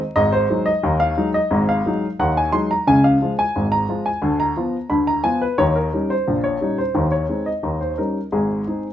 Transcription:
0.16 G#1 G#2 D#5
0.32 C5
0.50 F#3 G#3 D#4
0.66 D#5
0.83 D#2 D#3
1.00 F5
1.17 F#3 G#3 D#4
1.34 D#5
1.51 G#1 G#2
1.69 F5
1.86 F#3 G#3 D#4
2.19 D#2 D#3 F#5
2.37 G#5
2.52 F#3 G#3 D#4 C6
2.71 A#5
2.87 C#2 C#3 G#5
3.04 F5
3.22 F3 G#3 F4
3.39 G#5
3.55 G#1 G#2
3.72 A#5
3.89 F3 G#3 F4
4.06 G#5
4.22 D2 D3
4.40 A#5
4.57 F3 B3 F4
4.90 D2 D3 B5
5.07 A#5
5.24 F3 B3 F4 G#5
5.41 B4
5.58 D#2 D#3 C#5
5.76 A#4
5.93 G3 C#4 D#4
6.10 C5
6.27 A#1 A#2
6.44 C#5
6.61 G3 C#4 D#4
6.78 C5
6.95 D#2 D#3
7.12 C#5
7.29 G#3 C4 D#4
7.46 D#5
7.63 D#2 D#3
7.81 C5
7.98 G3 C#4 D#4 A#4
8.32 G#1 G#2 G#4
8.67 G#3 C4 D#4

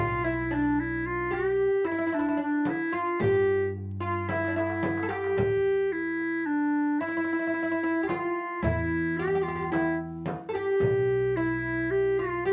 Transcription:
Already playing: B1 F4
0.24 E4
0.50 D4, darbuka ka
0.78 E4, darbuka ka
1.04 F4, darbuka ka
1.31 G4
1.59 darbuka ka
1.84 E4
1.92 E4
1.98 E4
2.07 E4
2.12 D4 E4
2.19 E4
2.28 E4
2.37 D4
2.43 D4
2.65 E4, darbuka tek, frame drum
2.92 F4
3.20 G2 G4, frame drum, darbuka dum
3.48 darbuka ka
3.76 darbuka ka
4.00 F4
4.29 E4, darbuka tek, frame drum
4.44 D4, darbuka ka
4.56 E4, darbuka tek
4.70 darbuka ka
4.83 darbuka tek, frame drum
4.97 darbuka ka
5.03 A4
5.09 G4, darbuka tek
5.24 darbuka ka
5.37 E2, darbuka dum, frame drum
5.92 E4, darbuka ka
6.18 darbuka ka
6.46 D4
7.00 E4
7.09 E4
7.17 E4
7.24 E4
7.33 E4
7.39 E4
7.47 E4
7.54 E4
7.63 E4
7.72 E4
7.83 E4
8.03 G4
8.07 F4, darbuka tek, frame drum
8.62 E2 E4, frame drum, darbuka dum
9.17 G4
9.28 G4
9.35 G4
9.42 F4 G4
9.48 G4
9.55 G4
9.71 E4, darbuka tek, frame drum
10.26 darbuka tek, frame drum
10.49 G4 A4
10.55 G4
10.80 B1, frame drum, darbuka dum
11.36 E4, darbuka ka
11.90 G4
12.19 F4
12.45 G4

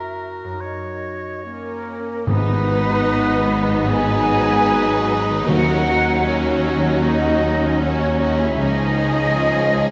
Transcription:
Already playing: F#2 C#4 E4 F#4 A#4 E5
0.44 F#2
0.49 C#4
0.53 D#4
0.57 A#4 C#5
0.62 D#5
1.45 A#3 C#4 A#4
2.25 G#1 G#2 F#3 B3 D#4 B4
2.48 D#3
2.67 B3
2.87 D#4
3.08 F#4
3.29 B4
3.49 D#5
3.71 F#5
3.89 G#4 B4 D#5 G#5
4.12 F#5
4.32 D#5
4.52 F#5
4.71 B4
4.90 F#4
5.10 B3
5.30 D#3
5.47 D#2 D#3 C#4 F#4 A#4 F#5
5.67 A#3
5.85 C#4
6.04 D#4
6.23 C#4 F#4 C#5
6.43 C#5
6.62 D#5
6.82 F#5
7.01 D#4 F#4 D#5
7.21 F#5
7.40 D#5
7.60 F#5
7.78 C#4 F#4 C#5
8.00 F#4
8.19 C#4 D#4 F#4 D#5
8.38 A#3 E4 G#4 E5
8.57 C#2 C#3 F3 D#4 G#4 D#5
8.76 G#3
8.96 C#4
9.14 D#4
9.34 F4
9.54 C#5
9.74 D#5

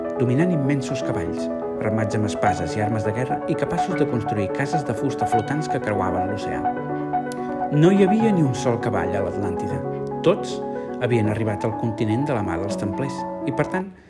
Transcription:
Already playing: E3 B3 G#4 D5 E5
0.05 D5
0.16 B3 G#4
0.27 B3 C#4
0.40 B3 E5
0.53 D5
0.64 B3 G#4
0.76 B3
0.88 B3 E5
1.01 E3 D5
1.13 G#4
1.26 B3
1.37 B3 E5
1.50 D5
1.62 B3 G#4
1.75 B3 C#4
1.86 B3 E5
1.99 D5
2.11 B3 G#4
2.22 B3
2.35 B3 E5
2.46 D3 F#5
2.57 D4 C#5
2.69 A4
2.81 D4 F#5
2.92 C#5
3.04 D4 A4
3.18 A3
3.30 D4 F#5
3.42 C#5
3.53 D4 A4
3.66 A3
3.78 D4 F#5
3.90 D3 C#5 D6 F#6
3.96 C#7
4.02 A3 A4
4.13 A3
4.26 D4 F#5
4.37 C#5
4.49 D4 A4
4.62 A3
4.73 D4 F#5
4.85 C#5
4.97 D4 A4
5.09 A3
5.21 D4 F#5
5.32 D3 F#5
5.45 B3 B4
5.58 F#4
5.69 B3 F#5
5.82 B4
5.94 B3 F#4
6.06 C#4 D4
6.17 B3 F#5
6.29 B4
6.42 B3 F#4
6.53 D4
6.65 B3 F#5
6.76 D3 B4
6.89 D4 F#4
7.00 D4
7.13 B3 F#5
7.26 B4
7.37 B3 F#4
7.49 C#4 D4
7.60 B3 F#5
7.73 B4
7.84 B3 F#4
7.96 D4
8.07 B3 F#5
8.20 C#3 G#5
8.32 B3 B4
8.45 F#4
8.57 B3 G#5
8.69 B4
8.81 B3 F#4
8.94 G#3 C#4
9.06 B3 G#5
9.19 B4
9.32 B3 F#4
9.43 G#3
9.57 B3 G#5
9.69 C#3 B4
9.83 G#3 F#4
9.98 G#3
10.11 B3 G#5
10.25 B4
10.36 B3 F#4
10.49 G#3 C#4
10.62 B3 G#5
10.75 B4
10.88 B3 F#4
11.01 G#3
11.13 B3 G#5
11.24 E2 D5
11.37 E4
11.48 G#5
11.60 A5
11.72 D4 G#5
11.86 D5
11.97 E4
12.10 G#5
12.22 A5
12.34 G#5
12.45 E4
12.57 D5
12.69 F#2 C#5
12.81 E4
12.93 A5
13.05 B5
13.18 C#4 A5
13.29 C#5
13.41 E4
13.53 A5
13.65 B5
13.75 A5

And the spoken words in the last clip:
dominant immensos cavalls, armats amb espases i armes de guerra i capaços de construir cases de fusta flotants que creuaven l'oceà. No hi havia ni un sol cavall a l'Atlàntida. Tots havien arribat al continent de la mà dels templers i, per tant,